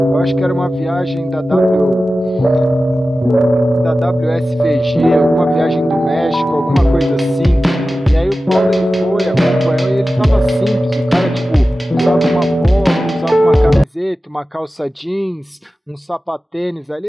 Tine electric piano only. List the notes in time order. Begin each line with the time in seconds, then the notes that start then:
Already playing: C#3 C#4 G4 B4 E5
1.51 F#3 F#4
1.55 G4 C#5 E5
1.62 A4
2.39 C3 C4 A#4
2.44 D5 D#5
3.22 B2 B3
3.29 A4
3.33 C#5 D5
4.60 D5
4.96 E3 B3
5.02 E4 G4 F#5
5.08 A4 D5
5.47 F#5
5.91 G5
6.34 B5
6.69 C#3
6.73 C#4 G4
6.81 B4 E5
8.47 F#3 F#4
8.51 A4 C#5 E5
9.34 C3 C4
9.38 A#4 D5
9.42 D#5
10.16 B2
10.21 B3
10.25 A4
10.29 C#5 D5
11.91 E3 B3
11.97 G4 F#5
12.04 A4 D5
12.86 G5
13.29 A5
13.54 F#5
13.65 C#3
13.69 C#4 G4
13.77 B4